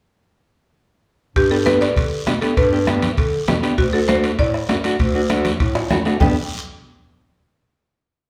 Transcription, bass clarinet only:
1.36 G2
1.97 D3
2.27 B2
2.57 G2
3.18 D3
3.48 B2
3.78 D2
4.39 A2
4.69 F#2
4.99 D2
5.60 A2
5.91 F#2
6.20 G2

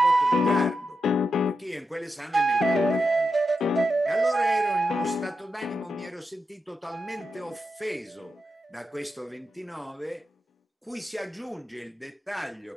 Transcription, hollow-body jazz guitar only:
0.32 F#3 B3 D4 B4
0.46 F#3 B3 D4 G#4
1.04 F#3 B3 D4 G#4
1.33 F#3 B3 D4 G#4
2.60 F#3 B3 D4 G#4
2.75 F#3 B3 D4 G#4
3.61 F#3 B3 D4 G#4
4.90 F#3 B3 D4 B4
5.04 F#3 B3 D4 G#4
5.62 F#3 B3 D4 G#4
5.89 F#3 B3 D4 G#4
7.18 F#3 B3 D4 G#4
7.32 F#3 B3 D4 G#4
8.19 F#3 B3 D4 G#4
9.47 F#3 B3 D4 B4
9.62 F#3 B3 D4 G#4
10.19 F#3 B3 D4 G#4
10.47 F#3 B3 D4 G#4

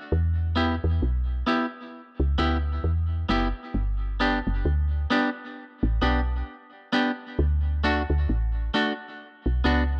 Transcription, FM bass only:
0.12 E2
0.84 E2
1.02 B1
2.20 C#2
2.39 D2
2.84 E2
3.29 F#1
3.74 G1
4.47 F#1
4.65 D2
5.83 A1
6.02 B1
7.39 D2
8.10 D2
8.29 A1
9.46 B1
9.65 C#2

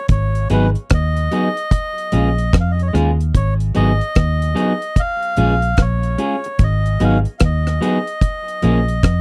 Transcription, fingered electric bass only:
0.10 G#1
0.51 G#1
0.91 D#2
2.13 A#1
2.54 F2
2.95 D#2
3.35 G#1
3.77 G#1
4.17 D#2
5.38 A#1
5.78 A#1
6.60 G#1
7.01 G#1
7.42 D#2
8.64 A#1
9.04 F2

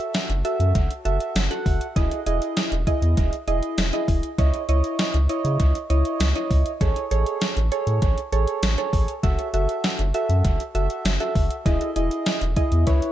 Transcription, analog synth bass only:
0.29 F#1
0.60 F#2
0.75 F#1
1.05 F#1
1.35 F#1
1.66 F#1
1.96 E1
2.26 E1
2.72 E1
3.02 E2
3.17 E1
3.48 E1
3.78 E1
4.08 E1
4.38 C#2
4.69 C#2
5.14 C#2
5.45 C#3
5.60 C#2
5.90 C#2
6.20 C#2
6.51 C#2
6.81 A1
7.11 A1
7.57 A1
7.87 A2
8.02 A1
8.32 A1
8.63 A1
8.93 A1
9.23 F#1
9.54 F#1
9.99 F#1
10.29 F#2
10.45 F#1
10.75 F#1
11.05 F#1
11.35 F#1
11.66 E1
11.96 E1
12.41 E1
12.72 E2
12.87 C#2

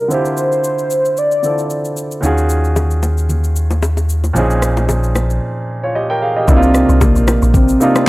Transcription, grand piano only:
Already playing: C3 G3 D4 D#4 F4 A#4
0.08 D3 C4 E4
0.13 F4 G4
1.43 D3 C4 E4 F4 A4
2.21 D#3 C#4 F4
2.25 F#4 G#4
4.33 A#2 F3 C4 C#4
4.38 D#4 G#4
5.83 F4 C#5
5.95 G4 D#5
6.10 A#4 G5
6.22 G#4 F5
6.36 G4 D#5
6.47 C3 A#3 D4 D#4 E4
6.56 F4
7.80 C3 A#3 D4 D#4 F4

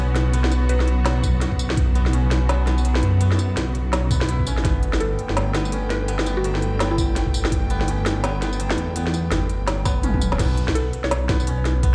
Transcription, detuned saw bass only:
Already playing: B1
0.69 B1
0.98 B1
2.13 B1
2.42 B1
3.03 F#2
3.57 B1
3.85 B1
4.11 B1
4.47 A1
4.65 G1
5.29 G1
6.45 G1
6.73 G1
7.88 G1
8.16 G1
8.78 E2
9.31 G1
9.60 G1
9.86 G1
10.21 D1
10.39 B1
11.04 B1

